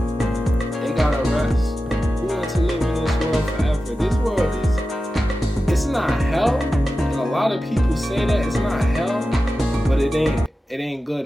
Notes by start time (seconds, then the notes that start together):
Already playing: A#1 A#2 A#3 C#4 G#4 C5 C#5
0.08 shaker
0.19 G#1 A#2 A#3 C#4 G#4 C5, cross-stick, shaker
0.35 shaker
0.46 kick, shaker
0.60 cross-stick, shaker
0.71 A#2 A#3 C#4 G#4 C#5, shaker
0.86 shaker
0.98 A#1, kick, clap, shaker
1.13 cross-stick, shaker
1.24 A#1 A#2 A#3 D#4 G#4 C#5, open hi-hat, shaker
1.39 G#1, shaker
1.51 A#1, kick, shaker
1.65 shaker
1.77 shaker
1.90 G#1 A#2 A#3 D#4 G#4 C#5, cross-stick, shaker
2.03 kick, shaker
2.17 shaker
2.28 A#1 A#2 A#3 D#4 G#4 A#4, shaker
2.43 cross-stick, shaker
2.55 kick, shaker
2.69 cross-stick, snare, shaker
2.80 A#1 A#2 A#3 D#4 G#4 C#5 D#5, shaker
2.95 shaker
3.07 G#5, kick, clap, shaker
3.21 cross-stick, snare, shaker
3.32 G#1 G#3 D#4 F#4 A#4 C5, snare, open hi-hat, shaker
3.47 cross-stick, shaker
3.59 G#1, kick, shaker
3.74 shaker
3.85 shaker
3.99 G#1 G#3 D#4 F#4 A#4 D#5, shaker
4.11 kick, shaker
4.25 shaker
4.37 F#1 G#3 D#4 F#4 A#4 D#5, cross-stick, shaker
4.52 shaker
4.64 kick, shaker
4.78 cross-stick, shaker
4.89 G#3 D#4 F#4 A#4 C5, shaker
5.04 shaker
5.16 G#1, kick, clap, shaker
5.30 cross-stick, shaker
5.42 G#1, open hi-hat, shaker
5.56 F#1, shaker
5.67 C#2 C#3 A#3 D#4 F4 C#5, kick, shaker
5.82 shaker
5.94 shaker
6.07 A#1 C#3 A#3 D#4 F4 C#5, cross-stick, shaker
6.20 kick, shaker
6.34 shaker
6.45 C#2 C#3 A#3 D#4 F4 D#5, shaker
6.61 cross-stick, shaker
6.72 C#3, kick, shaker
6.86 cross-stick, snare, shaker
6.97 C#2 C#3 A#3 D#4 F4 C5 A#5, shaker
7.13 shaker
7.25 G#5
7.51 D#5
7.76 A#1 A#2 A#3 C#4 G#4 C5, kick, shaker
7.91 shaker
8.03 high agogo, shaker
8.16 A#1 A#2 A#3 C#4 G#4 C5, shaker
8.29 kick, low woodblock, shaker
8.43 high agogo, shaker
8.54 G#1 A#2 A#3 C#4 G#4 D#5, cross-stick, shaker
8.70 shaker
8.81 kick, high agogo, shaker
8.95 cross-stick, shaker
9.06 A#2 A#3 C#4 G#4 C5, shaker
9.21 shaker
9.33 A#1, kick, clap, high agogo, shaker
9.47 cross-stick, shaker
9.58 A#1 A#2 A#3 D#4 G#4 C#5, open hi-hat, shaker
9.73 G#1, high agogo, shaker
9.85 A#1, kick, shaker
10.00 shaker
10.12 high agogo, shaker
10.25 G#1 A#2 A#3 D#4 G#4 A#4, cross-stick, shaker
10.37 kick, low woodblock, shaker